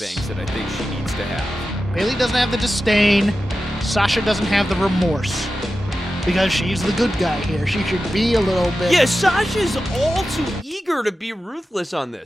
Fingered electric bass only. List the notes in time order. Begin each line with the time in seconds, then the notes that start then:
0.17 C1
0.48 C1
0.78 C1
1.09 F1
1.38 D#1
1.68 C1
2.00 C1
2.29 G#1
2.60 C1
2.92 C1
3.21 C1
3.51 D1
3.81 C1
4.12 C1
4.71 D1
5.02 C1
5.33 C1
5.63 C1
5.92 F1
6.23 D#1
6.53 C1
6.83 C1
7.13 G#1
7.44 C1
7.75 C1
8.06 C1
8.34 D1
8.64 A#1
9.26 C1
9.86 C1
10.16 C1
10.47 C1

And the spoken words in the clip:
Banks that I think she needs to have. Bayley doesn't have the disdain. Sasha doesn't have the remorse because she's the good guy here. She should be a little bit. Yeah, Sasha's all too eager to be ruthless on this.